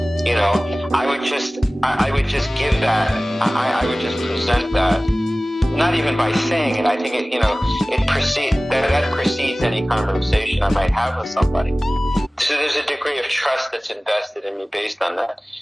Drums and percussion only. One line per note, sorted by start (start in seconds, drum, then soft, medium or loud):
0.17 closed hi-hat medium
0.53 snare medium
0.53 closed hi-hat medium
0.90 closed hi-hat medium
1.26 closed hi-hat medium
1.63 kick medium
1.63 snare soft
1.63 closed hi-hat medium
1.99 snare loud
1.99 closed hi-hat medium
2.18 kick medium
2.36 closed hi-hat medium
2.72 kick loud
2.72 closed hi-hat medium
3.08 closed hi-hat medium
3.44 snare medium
3.44 closed hi-hat medium
3.81 closed hi-hat medium
4.17 closed hi-hat medium
4.53 kick medium
4.53 closed hi-hat medium
4.90 snare loud
4.90 closed hi-hat medium
5.08 kick medium
5.26 closed hi-hat medium
5.62 kick loud
5.62 closed hi-hat medium
5.98 closed hi-hat medium
6.34 snare loud
6.34 closed hi-hat medium
6.71 closed hi-hat medium
7.07 closed hi-hat medium
7.43 kick medium
7.43 snare soft
7.43 closed hi-hat medium
7.79 snare loud
7.79 closed hi-hat medium
7.98 kick medium
8.16 closed hi-hat medium
8.52 kick loud
8.52 closed hi-hat medium
8.88 closed hi-hat medium
9.25 snare loud
9.25 closed hi-hat medium
9.61 closed hi-hat medium
9.97 closed hi-hat medium
10.33 kick medium
10.33 closed hi-hat medium
10.70 snare loud
10.70 closed hi-hat medium
10.88 kick medium
11.07 closed hi-hat medium
11.42 kick loud
11.42 closed hi-hat medium
11.79 closed hi-hat medium
12.15 snare loud
12.15 closed hi-hat medium